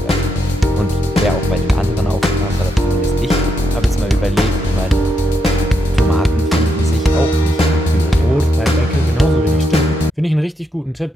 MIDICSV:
0, 0, Header, 1, 4, 480
1, 0, Start_track
1, 0, Tempo, 535714
1, 562, Time_signature, 4, 2, 24, 8
1, 9052, End_track
2, 0, Start_track
2, 0, Title_t, "Synth keys"
2, 0, Program_c, 0, 88
2, 0, Note_on_c, 0, 62, 74
2, 0, Note_on_c, 0, 65, 70
2, 0, Note_on_c, 0, 70, 82
2, 525, Note_off_c, 0, 62, 0
2, 525, Note_off_c, 0, 65, 0
2, 525, Note_off_c, 0, 70, 0
2, 560, Note_on_c, 0, 67, 71
2, 561, Note_on_c, 0, 63, 75
2, 561, Note_on_c, 0, 70, 86
2, 2445, Note_off_c, 0, 63, 0
2, 2445, Note_off_c, 0, 67, 0
2, 2445, Note_off_c, 0, 70, 0
2, 2482, Note_on_c, 0, 62, 77
2, 2482, Note_on_c, 0, 65, 69
2, 2482, Note_on_c, 0, 70, 83
2, 4366, Note_off_c, 0, 62, 0
2, 4366, Note_off_c, 0, 65, 0
2, 4366, Note_off_c, 0, 70, 0
2, 4402, Note_on_c, 0, 62, 76
2, 4402, Note_on_c, 0, 67, 71
2, 4402, Note_on_c, 0, 70, 87
2, 5343, Note_off_c, 0, 62, 0
2, 5343, Note_off_c, 0, 67, 0
2, 5343, Note_off_c, 0, 70, 0
2, 5362, Note_on_c, 0, 67, 75
2, 5363, Note_on_c, 0, 63, 79
2, 5363, Note_on_c, 0, 70, 88
2, 6303, Note_off_c, 0, 63, 0
2, 6303, Note_off_c, 0, 67, 0
2, 6303, Note_off_c, 0, 70, 0
2, 6322, Note_on_c, 0, 63, 77
2, 6322, Note_on_c, 0, 70, 82
2, 6323, Note_on_c, 0, 67, 67
2, 8206, Note_off_c, 0, 63, 0
2, 8206, Note_off_c, 0, 67, 0
2, 8206, Note_off_c, 0, 70, 0
2, 8242, Note_on_c, 0, 67, 72
2, 8242, Note_on_c, 0, 70, 82
2, 8243, Note_on_c, 0, 63, 79
2, 9052, Note_off_c, 0, 63, 0
2, 9052, Note_off_c, 0, 67, 0
2, 9052, Note_off_c, 0, 70, 0
2, 9052, End_track
3, 0, Start_track
3, 0, Title_t, "Analog synth bass"
3, 0, Program_c, 1, 38
3, 80, Note_on_c, 1, 29, 101
3, 249, Note_off_c, 1, 29, 0
3, 321, Note_on_c, 1, 29, 98
3, 489, Note_off_c, 1, 29, 0
3, 560, Note_on_c, 1, 29, 106
3, 729, Note_off_c, 1, 29, 0
3, 801, Note_on_c, 1, 29, 96
3, 969, Note_off_c, 1, 29, 0
3, 1041, Note_on_c, 1, 29, 107
3, 1209, Note_off_c, 1, 29, 0
3, 1281, Note_on_c, 1, 29, 93
3, 1449, Note_off_c, 1, 29, 0
3, 1521, Note_on_c, 1, 29, 104
3, 1689, Note_off_c, 1, 29, 0
3, 1761, Note_on_c, 1, 29, 102
3, 1929, Note_off_c, 1, 29, 0
3, 2000, Note_on_c, 1, 29, 103
3, 2169, Note_off_c, 1, 29, 0
3, 2241, Note_on_c, 1, 29, 106
3, 2409, Note_off_c, 1, 29, 0
3, 2481, Note_on_c, 1, 29, 104
3, 2649, Note_off_c, 1, 29, 0
3, 2722, Note_on_c, 1, 29, 105
3, 2890, Note_off_c, 1, 29, 0
3, 2961, Note_on_c, 1, 29, 107
3, 3129, Note_off_c, 1, 29, 0
3, 3202, Note_on_c, 1, 29, 107
3, 3370, Note_off_c, 1, 29, 0
3, 3440, Note_on_c, 1, 29, 114
3, 3609, Note_off_c, 1, 29, 0
3, 3681, Note_on_c, 1, 29, 98
3, 3849, Note_off_c, 1, 29, 0
3, 3922, Note_on_c, 1, 29, 97
3, 4090, Note_off_c, 1, 29, 0
3, 4162, Note_on_c, 1, 29, 98
3, 4330, Note_off_c, 1, 29, 0
3, 4402, Note_on_c, 1, 29, 111
3, 4570, Note_off_c, 1, 29, 0
3, 4643, Note_on_c, 1, 29, 103
3, 4810, Note_off_c, 1, 29, 0
3, 4883, Note_on_c, 1, 29, 100
3, 5051, Note_off_c, 1, 29, 0
3, 5120, Note_on_c, 1, 29, 104
3, 5360, Note_on_c, 1, 39, 112
3, 5374, Note_off_c, 1, 29, 0
3, 5529, Note_off_c, 1, 39, 0
3, 5601, Note_on_c, 1, 39, 106
3, 5770, Note_off_c, 1, 39, 0
3, 5843, Note_on_c, 1, 39, 102
3, 6010, Note_off_c, 1, 39, 0
3, 6083, Note_on_c, 1, 39, 101
3, 6250, Note_off_c, 1, 39, 0
3, 6322, Note_on_c, 1, 39, 106
3, 6490, Note_off_c, 1, 39, 0
3, 6562, Note_on_c, 1, 39, 101
3, 6730, Note_off_c, 1, 39, 0
3, 6803, Note_on_c, 1, 39, 104
3, 6970, Note_off_c, 1, 39, 0
3, 7043, Note_on_c, 1, 39, 102
3, 7211, Note_off_c, 1, 39, 0
3, 7282, Note_on_c, 1, 39, 110
3, 7450, Note_off_c, 1, 39, 0
3, 7524, Note_on_c, 1, 39, 101
3, 7691, Note_off_c, 1, 39, 0
3, 7763, Note_on_c, 1, 39, 107
3, 7931, Note_off_c, 1, 39, 0
3, 8004, Note_on_c, 1, 39, 92
3, 8171, Note_off_c, 1, 39, 0
3, 8243, Note_on_c, 1, 39, 107
3, 8410, Note_off_c, 1, 39, 0
3, 8482, Note_on_c, 1, 39, 103
3, 8650, Note_off_c, 1, 39, 0
3, 8722, Note_on_c, 1, 39, 99
3, 8890, Note_off_c, 1, 39, 0
3, 8962, Note_on_c, 1, 39, 98
3, 9052, Note_off_c, 1, 39, 0
3, 9052, End_track
4, 0, Start_track
4, 0, Title_t, "Drums"
4, 82, Note_on_c, 9, 38, 107
4, 172, Note_off_c, 9, 38, 0
4, 201, Note_on_c, 9, 42, 52
4, 291, Note_off_c, 9, 42, 0
4, 318, Note_on_c, 9, 46, 73
4, 408, Note_off_c, 9, 46, 0
4, 443, Note_on_c, 9, 42, 53
4, 532, Note_off_c, 9, 42, 0
4, 560, Note_on_c, 9, 36, 99
4, 560, Note_on_c, 9, 42, 82
4, 649, Note_off_c, 9, 42, 0
4, 650, Note_off_c, 9, 36, 0
4, 681, Note_on_c, 9, 42, 51
4, 770, Note_off_c, 9, 42, 0
4, 798, Note_on_c, 9, 42, 62
4, 888, Note_off_c, 9, 42, 0
4, 921, Note_on_c, 9, 42, 62
4, 1011, Note_off_c, 9, 42, 0
4, 1040, Note_on_c, 9, 38, 117
4, 1129, Note_off_c, 9, 38, 0
4, 1161, Note_on_c, 9, 42, 52
4, 1251, Note_off_c, 9, 42, 0
4, 1281, Note_on_c, 9, 42, 66
4, 1371, Note_off_c, 9, 42, 0
4, 1401, Note_on_c, 9, 42, 51
4, 1491, Note_off_c, 9, 42, 0
4, 1520, Note_on_c, 9, 36, 93
4, 1523, Note_on_c, 9, 42, 76
4, 1610, Note_off_c, 9, 36, 0
4, 1612, Note_off_c, 9, 42, 0
4, 1640, Note_on_c, 9, 42, 56
4, 1730, Note_off_c, 9, 42, 0
4, 1762, Note_on_c, 9, 42, 66
4, 1852, Note_off_c, 9, 42, 0
4, 1882, Note_on_c, 9, 42, 55
4, 1972, Note_off_c, 9, 42, 0
4, 2003, Note_on_c, 9, 38, 110
4, 2003, Note_on_c, 9, 39, 89
4, 2093, Note_off_c, 9, 38, 0
4, 2093, Note_off_c, 9, 39, 0
4, 2122, Note_on_c, 9, 42, 53
4, 2212, Note_off_c, 9, 42, 0
4, 2240, Note_on_c, 9, 46, 76
4, 2329, Note_off_c, 9, 46, 0
4, 2364, Note_on_c, 9, 42, 53
4, 2454, Note_off_c, 9, 42, 0
4, 2481, Note_on_c, 9, 36, 101
4, 2481, Note_on_c, 9, 42, 80
4, 2571, Note_off_c, 9, 36, 0
4, 2571, Note_off_c, 9, 42, 0
4, 2602, Note_on_c, 9, 42, 51
4, 2691, Note_off_c, 9, 42, 0
4, 2720, Note_on_c, 9, 42, 62
4, 2809, Note_off_c, 9, 42, 0
4, 2842, Note_on_c, 9, 42, 59
4, 2932, Note_off_c, 9, 42, 0
4, 2959, Note_on_c, 9, 38, 121
4, 3049, Note_off_c, 9, 38, 0
4, 3082, Note_on_c, 9, 42, 50
4, 3172, Note_off_c, 9, 42, 0
4, 3201, Note_on_c, 9, 42, 67
4, 3291, Note_off_c, 9, 42, 0
4, 3321, Note_on_c, 9, 42, 54
4, 3410, Note_off_c, 9, 42, 0
4, 3441, Note_on_c, 9, 36, 92
4, 3442, Note_on_c, 9, 42, 73
4, 3530, Note_off_c, 9, 36, 0
4, 3532, Note_off_c, 9, 42, 0
4, 3561, Note_on_c, 9, 42, 56
4, 3651, Note_off_c, 9, 42, 0
4, 3681, Note_on_c, 9, 36, 99
4, 3682, Note_on_c, 9, 42, 66
4, 3771, Note_off_c, 9, 36, 0
4, 3772, Note_off_c, 9, 42, 0
4, 3802, Note_on_c, 9, 42, 54
4, 3891, Note_off_c, 9, 42, 0
4, 3923, Note_on_c, 9, 38, 108
4, 3923, Note_on_c, 9, 39, 89
4, 4013, Note_off_c, 9, 38, 0
4, 4013, Note_off_c, 9, 39, 0
4, 4043, Note_on_c, 9, 42, 52
4, 4133, Note_off_c, 9, 42, 0
4, 4160, Note_on_c, 9, 46, 74
4, 4249, Note_off_c, 9, 46, 0
4, 4284, Note_on_c, 9, 42, 53
4, 4374, Note_off_c, 9, 42, 0
4, 4401, Note_on_c, 9, 36, 104
4, 4402, Note_on_c, 9, 42, 84
4, 4491, Note_off_c, 9, 36, 0
4, 4491, Note_off_c, 9, 42, 0
4, 4523, Note_on_c, 9, 42, 50
4, 4612, Note_off_c, 9, 42, 0
4, 4640, Note_on_c, 9, 42, 66
4, 4730, Note_off_c, 9, 42, 0
4, 4762, Note_on_c, 9, 42, 61
4, 4852, Note_off_c, 9, 42, 0
4, 4880, Note_on_c, 9, 38, 119
4, 4969, Note_off_c, 9, 38, 0
4, 5002, Note_on_c, 9, 42, 52
4, 5091, Note_off_c, 9, 42, 0
4, 5119, Note_on_c, 9, 36, 88
4, 5121, Note_on_c, 9, 42, 66
4, 5209, Note_off_c, 9, 36, 0
4, 5211, Note_off_c, 9, 42, 0
4, 5241, Note_on_c, 9, 42, 54
4, 5330, Note_off_c, 9, 42, 0
4, 5361, Note_on_c, 9, 36, 92
4, 5362, Note_on_c, 9, 42, 76
4, 5450, Note_off_c, 9, 36, 0
4, 5452, Note_off_c, 9, 42, 0
4, 5481, Note_on_c, 9, 42, 55
4, 5570, Note_off_c, 9, 42, 0
4, 5601, Note_on_c, 9, 36, 102
4, 5602, Note_on_c, 9, 42, 65
4, 5691, Note_off_c, 9, 36, 0
4, 5691, Note_off_c, 9, 42, 0
4, 5722, Note_on_c, 9, 42, 55
4, 5812, Note_off_c, 9, 42, 0
4, 5844, Note_on_c, 9, 38, 107
4, 5844, Note_on_c, 9, 39, 88
4, 5933, Note_off_c, 9, 38, 0
4, 5933, Note_off_c, 9, 39, 0
4, 5964, Note_on_c, 9, 42, 54
4, 6053, Note_off_c, 9, 42, 0
4, 6080, Note_on_c, 9, 46, 76
4, 6170, Note_off_c, 9, 46, 0
4, 6206, Note_on_c, 9, 42, 51
4, 6296, Note_off_c, 9, 42, 0
4, 6322, Note_on_c, 9, 36, 100
4, 6323, Note_on_c, 9, 49, 95
4, 6412, Note_off_c, 9, 36, 0
4, 6413, Note_off_c, 9, 49, 0
4, 6562, Note_on_c, 9, 42, 65
4, 6652, Note_off_c, 9, 42, 0
4, 6684, Note_on_c, 9, 42, 61
4, 6774, Note_off_c, 9, 42, 0
4, 6802, Note_on_c, 9, 38, 121
4, 6803, Note_on_c, 9, 42, 66
4, 6892, Note_off_c, 9, 38, 0
4, 6892, Note_off_c, 9, 42, 0
4, 7044, Note_on_c, 9, 42, 70
4, 7134, Note_off_c, 9, 42, 0
4, 7164, Note_on_c, 9, 42, 53
4, 7253, Note_off_c, 9, 42, 0
4, 7282, Note_on_c, 9, 36, 94
4, 7284, Note_on_c, 9, 42, 76
4, 7371, Note_off_c, 9, 36, 0
4, 7374, Note_off_c, 9, 42, 0
4, 7525, Note_on_c, 9, 42, 65
4, 7614, Note_off_c, 9, 42, 0
4, 7644, Note_on_c, 9, 42, 56
4, 7733, Note_off_c, 9, 42, 0
4, 7762, Note_on_c, 9, 42, 72
4, 7765, Note_on_c, 9, 38, 110
4, 7765, Note_on_c, 9, 39, 90
4, 7851, Note_off_c, 9, 42, 0
4, 7855, Note_off_c, 9, 38, 0
4, 7855, Note_off_c, 9, 39, 0
4, 8001, Note_on_c, 9, 46, 77
4, 8091, Note_off_c, 9, 46, 0
4, 8126, Note_on_c, 9, 42, 54
4, 8215, Note_off_c, 9, 42, 0
4, 8242, Note_on_c, 9, 36, 102
4, 8243, Note_on_c, 9, 42, 85
4, 8332, Note_off_c, 9, 36, 0
4, 8333, Note_off_c, 9, 42, 0
4, 8482, Note_on_c, 9, 42, 66
4, 8572, Note_off_c, 9, 42, 0
4, 8604, Note_on_c, 9, 42, 60
4, 8693, Note_off_c, 9, 42, 0
4, 8721, Note_on_c, 9, 38, 117
4, 8722, Note_on_c, 9, 42, 65
4, 8811, Note_off_c, 9, 38, 0
4, 8812, Note_off_c, 9, 42, 0
4, 8964, Note_on_c, 9, 42, 67
4, 9052, Note_off_c, 9, 42, 0
4, 9052, End_track
0, 0, End_of_file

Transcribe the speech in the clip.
werden. Und wer auch bei den anderen aufgepasst hat, zumindest ich, habe jetzt mal überlegt, ich meine, Tomaten finden sich auch nicht im Kühlregal. Brot beim Bäcker genauso wenig. Stimmt. Finde ich einen richtig guten Tipp.